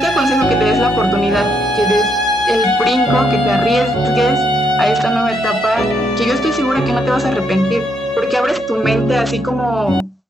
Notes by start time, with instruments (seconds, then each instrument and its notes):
Already playing: grand piano A1 C#4 F#4 C#5, violin G#5
0.41 grand piano A1 C#4 F#4 C#5, violin F#5
1.30 grand piano B1 B3 G#4 D5, violin G#5
2.64 violin F#5
3.04 grand piano C#2 B3 G#4 D5, violin F5
3.93 grand piano D2 A3 F#4 C#5, violin F#5
5.31 violin E5
5.76 grand piano B1 G#3 G#4 B4, violin D5
5.83 violin E5
5.90 violin D5
6.76 grand piano C#2 C#4 F#4 A4, violin C#5
8.83 grand piano C#2 C#4 F4 G#4
9.88 grand piano F#2, violin F#5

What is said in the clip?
te aconsejo que te des la oportunidad, que des el brinco, que te arriesgues a esta nueva etapa, que yo estoy segura que no te vas a arrepentir, porque abres tu mente así como,